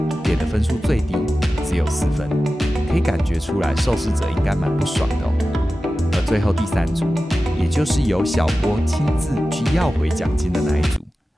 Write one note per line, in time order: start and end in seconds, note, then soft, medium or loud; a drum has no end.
0.00 0.15 D#3 loud
0.00 0.82 D#3 medium
0.00 0.80 G3 medium
0.00 0.14 A#3 medium
0.00 0.82 A#3 medium
0.00 0.15 D#4 medium
0.00 0.15 G4 medium
0.00 0.82 G4 medium
0.11 0.19 D4 medium
0.11 closed hi-hat medium
0.25 0.62 A#3 medium
0.25 0.62 D#4 medium
0.25 0.63 G4 loud
0.25 kick loud
0.25 snare medium
0.25 clap loud
0.40 0.50 D#2 medium
0.40 0.48 A#3 medium
0.40 closed hi-hat medium
0.55 0.74 D#2 loud
0.55 muted clean electric guitar stroke soft
0.70 0.78 A3 medium
0.70 closed hi-hat medium
0.84 1.04 D2 loud
0.84 2.88 D3 medium
0.84 2.88 F#3 medium
0.84 1.03 A3 medium
0.84 2.88 A3 medium
0.84 1.03 D4 medium
0.84 0.93 D4 medium
0.84 2.88 F#4 medium
0.84 1.03 F#4 loud
0.84 kick loud
0.99 muted clean electric guitar stroke soft
0.99 closed hi-hat medium
1.13 1.41 A3 medium
1.13 1.22 B3 medium
1.13 1.41 D4 medium
1.13 1.42 F#4 loud
1.28 1.48 D2 medium
1.28 closed hi-hat medium
1.43 kick loud
1.43 snare medium
1.43 clap loud
1.57 1.85 A3 medium
1.57 1.86 D4 medium
1.57 1.66 D4 medium
1.57 1.86 A4 medium
1.57 closed hi-hat medium
1.72 1.92 D2 loud
1.72 muted clean electric guitar stroke soft
1.87 1.95 E4 medium
1.87 closed hi-hat medium
2.02 2.51 D3 loud
2.02 2.20 A3 medium
2.02 2.20 D4 medium
2.02 2.10 D4 medium
2.02 2.21 F#4 medium
2.02 kick loud
2.17 closed hi-hat medium
2.31 2.50 A3 medium
2.31 2.50 D4 medium
2.31 2.50 F#4 medium
2.31 muted clean electric guitar stroke soft
2.46 2.54 D4 medium
2.46 closed hi-hat medium
2.60 2.90 A3 medium
2.60 2.90 D4 medium
2.60 2.90 F#4 medium
2.60 kick loud
2.60 snare medium
2.60 clap loud
2.75 2.85 D2 medium
2.75 2.84 B3 medium
2.75 closed hi-hat medium
2.90 3.10 D2 loud
2.90 7.86 D3 medium
2.90 10.21 G3 medium
2.90 3.37 B3 loud
2.90 7.86 B3 medium
2.90 3.37 E4 medium
2.90 7.86 E4 medium
2.90 3.37 G4 loud
2.90 muted clean electric guitar stroke soft
3.05 3.13 B3 medium
3.05 closed hi-hat medium
3.19 3.39 D2 loud
3.19 3.28 D4 medium
3.19 kick loud
3.34 closed hi-hat medium
3.49 3.77 B3 medium
3.49 3.77 E4 medium
3.49 3.77 G4 loud
3.49 muted clean electric guitar stroke soft
3.64 3.83 D2 medium
3.64 3.72 E4 medium
3.64 closed hi-hat medium
3.78 kick loud
3.78 snare medium
3.78 clap loud
3.93 4.21 B3 medium
3.93 4.01 D4 medium
3.93 4.21 E4 medium
3.93 4.21 G4 medium
3.93 closed hi-hat medium
4.08 4.27 D2 loud
4.08 muted clean electric guitar stroke soft
4.22 4.31 E4 medium
4.22 closed hi-hat medium
4.37 4.86 D3 loud
4.37 4.56 B3 medium
4.37 4.45 D4 medium
4.37 4.56 E4 medium
4.37 4.56 G4 medium
4.37 kick loud
4.52 closed hi-hat medium
4.66 4.85 B3 medium
4.66 4.85 E4 medium
4.66 4.85 G4 loud
4.66 muted clean electric guitar stroke soft
4.81 4.89 D4 medium
4.81 closed hi-hat medium
4.96 5.33 B3 medium
4.96 5.33 E4 medium
4.96 5.33 G4 medium
4.96 kick loud
4.96 snare medium
4.96 clap loud
5.11 5.20 D2 medium
5.11 5.19 B3 medium
5.11 closed hi-hat medium
5.25 5.45 D2 loud
5.25 muted clean electric guitar stroke soft
5.40 5.48 A3 medium
5.40 closed hi-hat medium
5.54 5.74 E2 loud
5.54 5.73 D4 medium
5.54 5.73 E4 medium
5.54 5.63 E4 medium
5.54 5.73 G4 loud
5.54 kick loud
5.69 muted clean electric guitar stroke soft
5.69 closed hi-hat medium
5.84 5.92 B3 medium
5.84 6.12 D4 medium
5.84 6.12 E4 medium
5.84 6.12 G4 loud
5.99 6.18 E2 medium
5.99 closed hi-hat medium
6.13 kick loud
6.13 snare medium
6.13 clap loud
6.28 6.56 D4 medium
6.28 6.37 D4 medium
6.28 6.56 E4 medium
6.28 6.56 G4 medium
6.28 closed hi-hat medium
6.43 6.63 E2 medium
6.43 muted clean electric guitar stroke soft
6.58 6.66 E4 medium
6.58 closed hi-hat medium
6.72 7.21 E3 loud
6.72 6.91 D4 medium
6.72 6.81 D4 medium
6.72 6.91 E4 medium
6.72 6.91 G4 medium
6.72 kick loud
6.87 closed hi-hat medium
7.02 7.20 D4 medium
7.02 7.20 E4 medium
7.02 7.20 G4 medium
7.02 muted clean electric guitar stroke soft
7.17 7.25 D4 medium
7.17 closed hi-hat medium
7.31 7.68 D4 medium
7.31 7.68 E4 medium
7.31 7.68 F#4 loud
7.31 kick loud
7.31 snare medium
7.31 clap loud
7.46 7.56 E2 medium
7.46 7.54 B3 medium
7.46 closed hi-hat medium
7.61 7.80 E2 loud
7.61 muted clean electric guitar stroke soft
7.75 7.84 B3 medium
7.75 closed hi-hat medium
7.90 8.10 D#2 loud
7.90 10.23 D#3 medium
7.90 8.09 A#3 medium
7.90 10.23 A#3 medium
7.90 8.09 D#4 medium
7.90 7.98 D#4 medium
7.90 10.23 G4 medium
7.90 8.09 G4 loud
7.90 kick loud
8.05 closed hi-hat medium
8.19 8.47 A#3 medium
8.19 8.47 D#4 medium
8.19 8.47 G4 medium
8.19 muted clean electric guitar stroke soft
8.34 8.54 D#2 medium
8.34 8.42 D#4 medium
8.34 closed hi-hat medium
8.49 kick loud
8.49 snare medium
8.49 clap loud
8.63 8.91 A#3 medium
8.63 8.72 D4 medium
8.63 8.91 D#4 medium
8.63 8.92 F4 medium
8.63 closed hi-hat soft
8.78 8.98 D#2 loud
8.78 muted clean electric guitar stroke soft
8.93 9.01 D#4 medium
8.93 closed hi-hat medium
9.08 9.57 D#3 loud
9.08 9.26 A#3 medium
9.08 9.16 D4 medium
9.08 9.26 D#4 medium
9.08 9.26 G4 medium
9.08 kick loud
9.22 closed hi-hat medium
9.37 9.56 A#3 medium
9.37 9.56 D#4 medium
9.37 9.56 G4 loud
9.37 muted clean electric guitar stroke soft
9.52 9.60 D4 medium
9.52 closed hi-hat medium
9.66 10.04 A#3 medium
9.66 10.04 D#4 medium
9.66 10.04 G4 medium
9.66 kick loud
9.66 snare medium
9.66 clap loud
9.81 9.91 D#2 medium
9.81 9.90 A#3 medium
9.81 closed hi-hat medium
9.96 10.15 D#2 loud
9.96 muted clean electric guitar stroke soft
10.11 10.19 A3 medium
10.11 closed hi-hat medium
10.25 10.45 D2 loud
10.25 10.96 D3 medium
10.25 10.96 F#3 medium
10.25 10.44 A3 medium
10.25 10.96 A3 medium
10.25 10.44 D4 medium
10.25 10.34 D4 medium
10.25 10.96 F#4 medium
10.25 10.44 F#4 medium
10.25 kick loud
10.40 muted clean electric guitar stroke soft
10.40 closed hi-hat medium
10.54 10.82 A3 medium
10.54 10.63 B3 medium
10.54 10.83 D4 medium
10.54 10.83 F#4 medium
10.54 open hi-hat medium
10.69 10.89 D2 medium
10.69 closed hi-hat medium
10.84 kick loud
10.84 snare medium
10.84 clap loud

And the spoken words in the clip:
给的分数最低，只有四分，可以感觉出来受试者应该蛮不爽的哦。而最后第三组，也就是由小波亲自去要回奖金的那一组，